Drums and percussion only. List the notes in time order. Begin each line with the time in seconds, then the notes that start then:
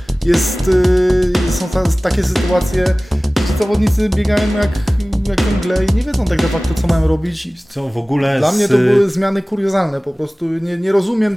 0.09 closed hi-hat
0.22 closed hi-hat
0.34 kick, snare, closed hi-hat
0.47 closed hi-hat
0.59 closed hi-hat
0.72 closed hi-hat
0.84 kick, closed hi-hat
0.97 closed hi-hat
1.10 closed hi-hat
1.22 closed hi-hat
1.35 kick, snare, closed hi-hat
1.48 closed hi-hat
1.60 closed hi-hat
1.73 closed hi-hat
1.85 kick, closed hi-hat
1.98 closed hi-hat
2.11 closed hi-hat
2.23 closed hi-hat
2.36 kick, snare, closed hi-hat
2.49 closed hi-hat
2.61 closed hi-hat
2.74 closed hi-hat
2.86 kick, closed hi-hat
2.99 closed hi-hat
3.11 closed hi-hat
3.24 closed hi-hat
3.36 kick, snare, closed hi-hat
3.49 closed hi-hat
3.62 closed hi-hat
3.74 closed hi-hat
3.87 kick, closed hi-hat
4.00 closed hi-hat
4.12 closed hi-hat
4.25 closed hi-hat
4.37 kick, snare, closed hi-hat
4.50 closed hi-hat
4.62 closed hi-hat
4.75 closed hi-hat
4.88 kick, closed hi-hat
5.00 closed hi-hat
5.13 closed hi-hat
5.25 closed hi-hat
5.38 kick, snare, closed hi-hat
5.51 closed hi-hat
5.63 closed hi-hat
5.76 closed hi-hat
5.88 kick, closed hi-hat
6.01 closed hi-hat
6.14 closed hi-hat
6.26 closed hi-hat
6.39 kick, snare, closed hi-hat
6.52 closed hi-hat
6.64 closed hi-hat
6.77 closed hi-hat
6.89 kick, floor tom, open hi-hat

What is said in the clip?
jest, są ta, takie sytuacje, że ci zawodnicy biegają jak, jak we mgle i nie wiedzą tak de facto, co mają robić. Co w ogóle Dla z, mnie to były zmiany kuriozalne, po prostu nie, nie rozumiem